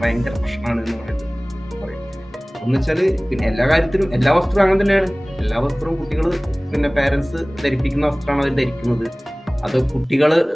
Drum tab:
CC |x-----------------------------------------------|------------------------------------------------|------------------------------------------------|------------------------------------------------|
HH |x--------x--------x-----x--------x--------x-----|x-----------x-----x-x-x----------x-----x--x-----|x--------x--------x-----x--------x--------x-----|x-----------x-----x--x-----------x-----x--x-----|
CP |------------------------x-----------------------|------------------------------------x-----------|------------------------x-----------------------|------------------------------------x-----------|
SD |------------------------o-----------------------|------------------r-----o-----------o-----------|------------------------o-----------------------|------------------r-----------------o-----------|
BD |o--------o--------------------o-----------------|------------------------------o--------o--------|o--------o--------------------o-----------------|---------o--------------------o--------o--------|

CC |------------------------------------------------|------------------------------------------------|
HH |x--------x--------x-----x--------x--------x-----|x-----------x-----x-x-x----------x-----x--x-----|
CP |------------------------x-----------------------|------------------------------------x-----------|
SD |------------------------o-----------------------|------------------r-----o-----------o-----------|
BD |o--------o--------------------o-----------------|------------------------------o--------o--------|